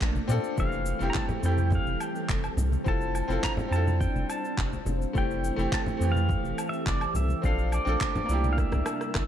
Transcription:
Already playing: A3 A#3 C4 D4 F4 A4
0.01 A#1, kick, clap, cabasa
0.16 high conga, cabasa
0.28 A#2 C4 D4 F4 A4, low conga, cabasa
0.44 cabasa
0.56 F1 E3 G3 A3 C4 G4 A4 F5, kick, cabasa
0.60 G4
0.72 cabasa
0.86 cabasa
0.99 F1 A3 C4 E4 G4, cabasa
1.10 A#5
1.14 A5, kick, clap, high conga, cabasa
1.29 low conga, cabasa
1.40 F2 A3 C4, cabasa
1.45 E4 G4 G5
1.58 high conga, cabasa
1.71 kick, low conga, cabasa
1.75 F5
1.86 F1, cabasa
2.00 G5, cabasa, low woodblock
2.15 cabasa
2.29 F1, kick, clap, cabasa
2.44 cabasa, low woodblock
2.57 C2, low conga, cabasa
2.72 high conga, cabasa
2.84 F1 C4 D4 E4 F4 A4 A5, kick, cabasa
3.01 cabasa
3.15 cabasa, low woodblock
3.28 F1 C4 E4 F4 A4, cabasa
3.43 A#5, kick, clap, high conga, cabasa
3.57 low conga, cabasa
3.68 F2 C4 E4
3.72 F4 A4 A5, cabasa
3.87 high conga, cabasa
4.00 G5, kick, cabasa
4.15 F1, high conga, cabasa
4.30 A5, cabasa, low woodblock
4.45 cabasa
4.58 F1, kick, clap, cabasa
4.73 high conga, cabasa
4.85 F1, low conga, cabasa
5.02 cabasa
5.13 F1 E3 A3 C4 E4 G4 A4, kick, cabasa
5.18 G4 G5
5.31 cabasa
5.44 cabasa
5.56 F1 A3 C4 E4 G4, cabasa
5.72 A5, kick, clap, high conga, cabasa
5.86 low conga, cabasa
5.97 F2 A3 C4
6.01 E3 G4, cabasa
6.12 F5, high conga
6.17 cabasa
6.29 kick, low conga, cabasa
6.43 F1, cabasa
6.58 cabasa, low woodblock
6.69 E5, cabasa
6.86 F1 D5, kick, clap, cabasa
7.01 cabasa, low woodblock
7.14 C2 E5, low conga, cabasa
7.29 high conga, cabasa
7.42 A#1 A3 A#3 C4 D4 F4 F5, kick, cabasa
7.46 A4
7.59 cabasa
7.72 D5, cabasa, low woodblock
7.85 A#1 C4 D4 F4 A4, cabasa
8.01 kick, clap, high conga, cabasa
8.16 low conga, cabasa
8.26 C2 A#3 D4, cabasa
8.31 E4 G4
8.44 high conga, cabasa
8.53 F5
8.58 C3 G3 E4 E5, kick, cross-stick, cabasa
8.72 C2, cross-stick, high conga, low conga, cabasa
8.86 cross-stick, cabasa, low woodblock
9.01 cross-stick, cabasa
9.15 G1, kick, cross-stick, clap, cabasa

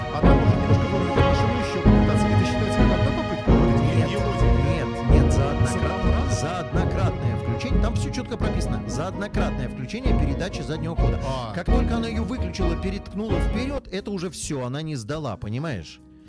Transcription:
Already playing: A#3 F#4 A#4 D#5
0.22 F1 F2 G#2 G#3 C#4 F4 G#4 C#5, taiko
0.47 F1 F2 B3, taiko mid
0.69 F1 F2 C#4, taiko mid
0.93 F1 F2 G#3
1.16 F1 F2 C#4, taiko
1.39 taiko mid
1.85 G#1 G#2 G#3 B3 D#4 D#5, taiko
2.09 G#1 G#2 A#3, taiko mid
2.32 G#1 G#2 B3, taiko mid
2.54 G#1 G#2 G#3
2.77 G#1 G#2 B3, taiko
3.02 taiko mid
3.47 A#1 A#2 F3 A#3 C#4 F4 A#4 C#5, taiko
3.70 A#1 A#2 G#3, taiko mid
3.94 A#1 A#2 A#3, taiko mid
4.17 A#1 A#2 F3
4.40 A#1 A#2 A#3, taiko
4.64 taiko mid
5.07 D#2 A#2 F#3 A#3 D#4 F#4 D#5, taiko
5.33 D#2 G#3, taiko mid
5.56 D#2 A#3, taiko mid
5.80 D#2 F#3
6.02 D#2 A#3, taiko
6.27 taiko mid
6.74 F1 F2 F3 G#3 C#4 F4 G#4 C#5, taiko
6.99 F1 F2 F#3, taiko mid
7.23 F1 F2 G#3, taiko mid
7.47 F1 F2 F3
7.70 F1 F2 G#3, taiko
7.95 taiko mid
8.41 G#1 G#2 G#3 B3 G#4 D#5, taiko
8.65 G#1 G#2 B3 F#4 C#5
8.87 G#1 G#2 B3 D#5
8.92 G#4
9.12 G#1 G#2 B3 D#4 B4
9.35 G#1 G#2 B3 G#4 D#5, taiko
10.03 A#1 A#2 F3 A#3 C#5, taiko
10.07 C#4 F4
10.29 A#1 A#2 A#3 D#4 B4
10.52 A#1 A#2 A#3 F4 C#5
10.74 A#1 A#2 A#3 C#4 A#4
10.98 A#1 A#2 A#3 F4 C#5, taiko
11.67 D#2 D#3 F#3 A#3 D#4 F#4 D#5, taiko
11.91 D#2 A#3 F4 C#5
12.13 D#2 A#3 F#4 D#5
12.37 D#2 A#3 D#4 A#4
12.59 D#2 A#3 F#4 D#5, taiko
13.29 F1 F2 G#3 C#4 G#4 C#5, taiko
13.53 F1 F2 C#4 F#4 B4

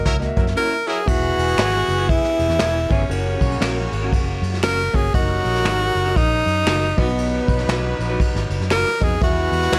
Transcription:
0.05 C#2 F#3 E4 A#4, kick, closed hi-hat
0.19 A#3 F#4 D#5, snare, closed hi-hat
0.26 E5
0.36 F#2 F#3 E4 A#4, kick, closed hi-hat
0.47 snare
0.56 F#3 C#4 E4 A#4
0.87 F#3 E4 G#4 A#4
1.06 E1 E3 B3 E4 F#4 G#4 E5, kick, crash
1.12 G#4
1.37 E1, ride
1.48 ride
1.58 G#1 E4 G#4 B4, finger snap, snare, ride
1.88 F#1, ride
1.98 E4 G#4 B4
2.09 E4, kick, ride
2.24 snare
2.39 E1, ride
2.49 E2, snare
2.59 E1 E4 G#4 B4, finger snap, snare, ride
2.89 G1 B3 C#4 E4 G#4 B4 E5, kick, ride
3.09 F#1 C#3 A#3 C#4 F#4 C#5, ride
3.41 B1, kick, ride
3.51 ride
3.61 A#1 C#4 F#4 A#4, finger snap, snare, ride
3.92 G#1, ride
4.02 C#4 F#4 A#4
4.12 F#1, kick, ride
4.42 F#2, ride
4.54 snare
4.62 F#1 C#4 F#4 A#4, finger snap, snare, ride
4.93 G1 A#3 C#4 F#4 G#4 C#5, kick, ride
5.04 ride
5.13 F#1 F#3 A#3 D#4 F#4 A#4 D#5, kick, ride
5.45 A#1, ride
5.55 snare, ride
5.64 G#1 D#4 F#4 A#4, finger snap, snare, ride
5.95 F#1, ride
6.05 D#4 F#4 A#4
6.16 A#1 D#4, kick, ride
6.46 F#2, ride
6.66 F#1 D#4 F#4 A#4, finger snap, snare, ride
6.97 B1 B2 F#3 B3 D#4 F#4 B4 D#5, kick, ride
7.08 ride
7.18 ride
7.48 B1, kick, ride
7.59 snare, ride
7.68 B1 D#4 F#4 B4, finger snap, snare, ride
7.99 A#1, ride
8.09 D#4 F#4 B4
8.20 kick, ride
8.34 G#1, snare
8.50 F#1, ride
8.60 F#2, snare
8.70 F#1 D#4 F#4 A#4 B4, finger snap, snare, ride
9.00 F2 B3 D#4 F#4 G#4 D#5, kick, ride
9.21 E2 E3 G#3 B3 E4 F#4 G#4 B4 E5, kick, ride
9.52 E2, ride
9.62 snare, ride
9.72 D#2 E4 G#4 B4, finger snap, snare, ride

